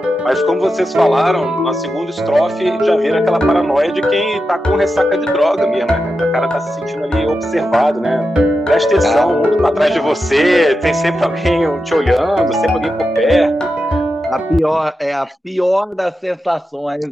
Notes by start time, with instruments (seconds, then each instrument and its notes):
Already playing: kora D3 F#4 G#4 B4
0.03 kora D4, balafon B4
0.19 kora D4
0.33 kora D4, balafon A4
0.64 kora A3
0.80 kora F#4
0.95 kora E3, balafon G#4
1.11 kora G#4
1.26 balafon F#4, kora G#4
1.42 kora E4
1.58 balafon E4
1.72 kora C#5
1.87 kora G#4
2.17 kora A2
2.35 kora D5
2.49 kora A4
2.65 kora A3
2.80 kora A3, balafon G#4
3.10 kora E3, balafon A4
3.26 kora C#5
3.41 kora D3, balafon F#4, calabash thump, calabash click
3.57 kora F#4
3.87 kora D4
4.03 balafon B4, calabash click
4.19 kora B4
4.33 kora F#4, calabash click
4.65 kora D4, balafon A4, calabash thump, calabash click
4.81 kora G#4
4.96 kora D4, balafon B4
5.12 kora D4, calabash click
5.27 kora D4, balafon C#5, calabash click
5.58 kora A3, balafon D5
5.74 kora F#4, calabash click
5.88 kora E3, balafon E5, calabash thump, calabash click
6.04 kora G#4
6.19 kora G#4, balafon B4
6.36 kora E4
6.51 calabash click
6.66 kora C#5
6.82 kora G#4
6.97 calabash click
7.12 kora A2, calabash thump, calabash click
7.28 kora D5
7.43 kora A4, calabash click
7.59 kora A3
7.73 kora A4, calabash click
7.90 calabash click
8.04 kora E3, calabash click
8.21 kora C#5
8.36 kora D3 A4, balafon B4, calabash thump, calabash click
8.67 kora E4, balafon A4, calabash click
8.82 kora B4, balafon C#5
8.97 kora D4, balafon B4, calabash thump
9.13 kora E4
9.29 balafon A4
9.44 kora F#4, balafon G#4, calabash click
9.59 balafon F#4, calabash thump
9.75 kora F#4
9.90 kora A3
10.06 kora G#4, calabash click
10.21 kora F#4, calabash thump, calabash click
10.37 kora D3, calabash click
10.52 kora G#4, balafon B4
10.82 kora E3 B4, calabash thump, calabash click
11.14 kora F#4
11.30 kora C#5
11.45 kora E4, calabash thump
11.60 kora F#4
11.91 kora G#4, calabash click
12.06 balafon F#5, calabash thump
12.23 kora C#5
12.37 kora A2, balafon E5
12.53 kora D5, balafon G#5, calabash click
12.68 kora C#5, balafon F#5, calabash thump, calabash click
12.84 kora A2, calabash click
13.00 kora D5, balafon E5
13.16 balafon C#5
13.30 kora D3, balafon D5, calabash thump, calabash click
13.61 kora E4, calabash click
13.77 kora B4
13.91 kora D4, calabash thump
14.24 balafon E5
14.38 kora F#4
14.53 calabash thump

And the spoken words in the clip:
Mas como vocês falaram, na segunda estrofe já vira aquela paranoia de quem está com ressaca de droga mesmo, né? O cara está se sentindo ali observado, né? Preste atenção, ah, o mundo está atrás de você, tem sempre alguém te olhando, sempre alguém por perto. A pior, é a pior das sensações.